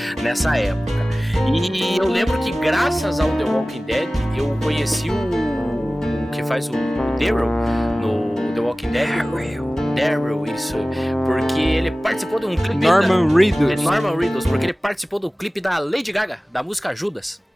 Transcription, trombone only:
0, 0, Header, 1, 2, 480
1, 0, Start_track
1, 0, Tempo, 468019
1, 1375, Time_signature, 4, 2, 24, 8
1, 15065, End_track
2, 0, Start_track
2, 0, Title_t, "Trombone"
2, 0, Program_c, 0, 57
2, 1420, Note_on_c, 0, 60, 79
2, 1622, Note_off_c, 0, 60, 0
2, 1635, Note_on_c, 0, 51, 48
2, 1799, Note_off_c, 0, 51, 0
2, 1894, Note_on_c, 0, 55, 75
2, 2111, Note_off_c, 0, 55, 0
2, 2117, Note_on_c, 0, 58, 82
2, 2377, Note_on_c, 0, 60, 81
2, 2392, Note_off_c, 0, 58, 0
2, 2603, Note_on_c, 0, 63, 94
2, 2619, Note_off_c, 0, 60, 0
2, 2851, Note_on_c, 0, 65, 99
2, 2866, Note_off_c, 0, 63, 0
2, 3073, Note_off_c, 0, 65, 0
2, 3077, Note_on_c, 0, 62, 85
2, 3331, Note_on_c, 0, 63, 86
2, 3347, Note_off_c, 0, 62, 0
2, 3549, Note_off_c, 0, 63, 0
2, 3555, Note_on_c, 0, 57, 99
2, 3693, Note_off_c, 0, 57, 0
2, 5704, Note_on_c, 0, 46, 81
2, 5947, Note_on_c, 0, 50, 90
2, 5962, Note_off_c, 0, 46, 0
2, 6421, Note_off_c, 0, 50, 0
2, 6437, Note_on_c, 0, 50, 86
2, 6873, Note_off_c, 0, 50, 0
2, 7155, Note_on_c, 0, 48, 102
2, 7398, Note_on_c, 0, 46, 108
2, 7413, Note_off_c, 0, 48, 0
2, 8827, Note_off_c, 0, 46, 0
2, 9572, Note_on_c, 0, 46, 80
2, 9803, Note_on_c, 0, 48, 84
2, 9818, Note_off_c, 0, 46, 0
2, 10040, Note_on_c, 0, 50, 97
2, 10055, Note_off_c, 0, 48, 0
2, 10264, Note_off_c, 0, 50, 0
2, 10270, Note_on_c, 0, 50, 81
2, 10710, Note_off_c, 0, 50, 0
2, 10997, Note_on_c, 0, 48, 95
2, 11211, Note_off_c, 0, 48, 0
2, 11238, Note_on_c, 0, 48, 117
2, 12628, Note_off_c, 0, 48, 0
2, 13404, Note_on_c, 0, 46, 80
2, 13616, Note_off_c, 0, 46, 0
2, 13642, Note_on_c, 0, 48, 82
2, 13873, Note_on_c, 0, 50, 97
2, 13888, Note_off_c, 0, 48, 0
2, 14106, Note_off_c, 0, 50, 0
2, 14115, Note_on_c, 0, 50, 86
2, 14555, Note_off_c, 0, 50, 0
2, 14831, Note_on_c, 0, 48, 99
2, 15065, Note_off_c, 0, 48, 0
2, 15065, End_track
0, 0, End_of_file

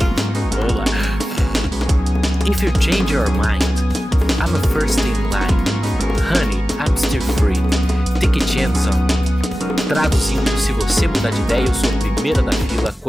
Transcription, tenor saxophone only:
0, 0, Header, 1, 2, 480
1, 0, Start_track
1, 0, Key_signature, 5, "minor"
1, 0, Tempo, 342857
1, 728, Time_signature, 4, 2, 24, 8
1, 18011, End_track
2, 0, Start_track
2, 0, Title_t, "Tenor saxophone"
2, 0, Program_c, 0, 66
2, 10, Note_on_c, 0, 65, 108
2, 456, Note_off_c, 0, 65, 0
2, 493, Note_on_c, 0, 63, 90
2, 730, Note_on_c, 0, 66, 97
2, 751, Note_off_c, 0, 63, 0
2, 1449, Note_off_c, 0, 66, 0
2, 6970, Note_on_c, 0, 68, 94
2, 7449, Note_on_c, 0, 66, 102
2, 7470, Note_off_c, 0, 68, 0
2, 7686, Note_on_c, 0, 65, 102
2, 7707, Note_off_c, 0, 66, 0
2, 8163, Note_on_c, 0, 63, 96
2, 8184, Note_off_c, 0, 65, 0
2, 8404, Note_on_c, 0, 70, 113
2, 8425, Note_off_c, 0, 63, 0
2, 9126, Note_off_c, 0, 70, 0
2, 14651, Note_on_c, 0, 68, 118
2, 15130, Note_on_c, 0, 66, 109
2, 15151, Note_off_c, 0, 68, 0
2, 15369, Note_on_c, 0, 65, 108
2, 15390, Note_off_c, 0, 66, 0
2, 15850, Note_on_c, 0, 63, 92
2, 15871, Note_off_c, 0, 65, 0
2, 16092, Note_on_c, 0, 66, 100
2, 16113, Note_off_c, 0, 63, 0
2, 16810, Note_off_c, 0, 66, 0
2, 18011, End_track
0, 0, End_of_file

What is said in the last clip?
Vamos lá. If you change your mind, I'm a first in line. Honey, I'm still free. Take a chance on me. Traduzindo, se você mudar de ideia, eu sou a primeira da fila.